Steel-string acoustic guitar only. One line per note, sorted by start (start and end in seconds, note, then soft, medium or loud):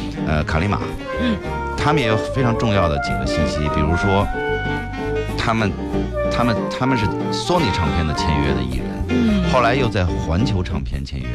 0.16 0.28 G2 medium
0.16 0.28 D3 medium
0.16 0.28 F3 medium
0.16 0.28 A#3 medium
0.16 0.29 D4 medium
0.16 0.28 G4 medium
0.49 0.67 D#3 medium
0.49 0.67 A#3 medium
0.49 0.68 C#4 medium
0.49 0.67 G4 medium
0.49 0.66 A#4 medium
0.68 0.80 C#4 soft
0.68 0.80 G4 soft
0.68 0.81 A#4 medium
0.81 0.92 D#3 medium
0.81 0.92 A#3 medium
0.81 0.92 C#4 medium
0.81 0.92 G4 medium
0.81 0.92 A#4 loud
1.12 1.32 D#3 medium
1.12 1.33 A#3 medium
1.12 1.33 C#4 medium
1.12 1.33 G4 medium
1.12 1.33 A#4 medium
1.44 1.55 D#3 medium
1.44 1.55 A#3 medium
1.44 1.55 C#4 medium
1.44 1.56 G4 medium
1.44 1.56 A#4 medium
1.77 1.95 D3 medium
1.77 1.95 A3 medium
1.77 1.95 C4 medium
1.77 1.95 F#4 medium
1.77 1.93 A4 medium
1.95 2.09 C4 soft
1.95 2.09 F#4 medium
1.95 2.08 A4 medium
2.10 2.20 D3 medium
2.10 2.20 A3 medium
2.10 2.21 C4 medium
2.10 2.21 F#4 medium
2.10 2.21 A4 loud
2.40 2.60 D3 medium
2.40 2.60 A3 medium
2.40 2.60 C4 medium
2.40 2.61 F#4 medium
2.40 2.61 A4 medium
2.74 2.84 D3 medium
2.74 2.84 A3 medium
2.74 2.84 C4 medium
2.74 2.84 F#4 medium
2.74 2.85 A4 loud
3.04 3.23 G2 medium
3.04 3.23 D3 medium
3.04 3.23 F3 medium
3.04 3.23 A#3 medium
3.04 3.23 D4 medium
3.04 3.23 G4 medium
3.24 3.36 F3 soft
3.24 3.37 A#3 soft
3.24 3.37 D4 soft
3.24 3.37 G4 medium
3.37 3.48 G2 medium
3.37 3.48 D3 loud
3.37 3.48 F3 medium
3.37 3.48 A#3 medium
3.37 3.48 D4 loud
3.37 3.48 G4 medium
3.71 3.89 C3 medium
3.71 3.90 G3 medium
3.71 3.90 A#3 medium
3.71 3.90 D#4 medium
3.71 3.90 G4 medium
4.02 4.12 C3 medium
4.02 4.12 G3 medium
4.02 4.12 A#3 medium
4.02 4.12 D#4 medium
4.02 4.12 G4 medium
4.33 4.51 D3 medium
4.33 4.51 A3 medium
4.33 4.51 C4 medium
4.33 4.51 F#4 medium
4.33 4.50 A4 medium
4.52 4.64 C4 soft
4.52 4.64 F#4 medium
4.52 4.64 A4 medium
4.65 4.75 D3 medium
4.65 4.75 A3 medium
4.65 4.76 C4 medium
4.65 4.76 F#4 medium
4.65 4.76 A4 loud
4.97 5.17 D3 medium
4.97 5.17 A3 medium
4.97 5.17 C4 medium
4.97 5.17 F#4 medium
4.97 5.17 A4 medium
5.28 5.39 D3 medium
5.28 5.39 A3 medium
5.28 5.39 C4 medium
5.28 5.39 F#4 medium
5.28 5.39 A4 medium
5.59 5.78 G2 medium
5.59 5.78 D3 medium
5.59 5.78 F3 medium
5.59 5.78 A#3 medium
5.59 5.77 D4 medium
5.59 5.76 G4 medium
5.77 5.92 F3 soft
5.77 5.92 A#3 medium
5.77 5.91 D4 medium
5.77 5.91 G4 medium
5.92 6.03 G2 medium
5.92 6.03 D3 medium
5.92 6.03 F3 medium
5.92 6.03 A#3 medium
5.92 6.04 D4 medium
5.92 6.04 G4 loud
6.23 6.43 G2 medium
6.23 6.44 D3 medium
6.23 6.44 F3 medium
6.23 6.44 A#3 medium
6.23 6.44 D4 medium
6.23 6.44 G4 medium
6.55 6.66 G2 medium
6.55 6.67 D3 medium
6.55 6.66 F3 medium
6.55 6.67 A#3 medium
6.55 6.67 D4 medium
6.55 6.67 G4 medium
6.88 7.06 G2 medium
6.88 7.06 D3 medium
6.88 7.07 F3 medium
6.88 7.07 A#3 medium
6.88 7.06 D4 medium
6.88 7.05 G4 medium
7.06 7.19 F3 soft
7.06 7.19 A#3 medium
7.06 7.19 D4 medium
7.06 7.19 G4 medium
7.19 7.30 G2 medium
7.19 7.30 D3 medium
7.19 7.30 F3 medium
7.19 7.31 A#3 medium
7.19 7.31 D4 medium
7.19 7.31 G4 loud
7.51 7.71 G2 medium
7.51 7.71 D3 medium
7.51 7.71 F3 medium
7.51 7.71 A#3 medium
7.51 7.72 D4 medium
7.51 7.72 G4 medium
7.84 7.94 G2 medium
7.84 7.95 D3 medium
7.84 7.95 F3 medium
7.84 7.95 A#3 medium
7.84 7.95 D4 medium
7.84 7.96 G4 loud
8.15 8.33 G2 medium
8.15 8.33 D3 medium
8.15 8.34 F3 medium
8.15 8.33 A#3 medium
8.15 8.33 D4 medium
8.15 8.32 G4 medium
8.33 8.46 F3 soft
8.33 8.46 A#3 medium
8.33 8.46 D4 medium
8.33 8.47 G4 medium
8.46 8.58 G2 medium
8.46 8.58 D3 medium
8.46 8.58 F3 medium
8.46 8.58 A#3 loud
8.46 8.58 D4 loud
8.46 8.58 G4 loud
8.78 8.98 G2 medium
8.78 8.98 D3 medium
8.78 8.99 F3 medium
8.78 8.99 A#3 medium
8.78 8.99 D4 medium
8.78 8.99 G4 medium
9.10 9.21 G2 medium
9.10 9.21 D3 medium
9.10 9.22 F3 medium
9.10 9.22 A#3 medium
9.10 9.22 D4 medium
9.10 9.22 G4 medium
9.42 9.61 G2 medium
9.42 9.61 D3 medium
9.42 9.61 F3 medium
9.42 9.61 A#3 medium
9.42 9.61 D4 medium
9.42 9.60 G4 medium
9.61 9.75 F3 soft
9.61 9.75 A#3 medium
9.61 9.75 D4 medium
9.61 9.74 G4 medium
9.75 9.86 G2 loud
9.75 9.86 D3 medium
9.75 9.86 F3 medium
9.75 9.86 A#3 loud
9.75 9.86 D4 loud
9.75 9.87 G4 loud
10.07 10.26 G2 medium
10.07 10.26 D3 medium
10.07 10.26 F3 medium
10.07 10.27 A#3 medium
10.07 10.27 D4 medium
10.07 10.27 G4 medium
10.38 10.49 G2 medium
10.38 10.49 D3 medium
10.38 10.49 F3 medium
10.38 10.50 A#3 medium
10.38 10.50 D4 medium
10.38 10.50 G4 medium
10.70 10.79 C3 medium
10.70 10.79 G3 medium
10.70 10.79 A#3 medium
10.70 10.79 D#4 medium
10.70 10.79 G4 medium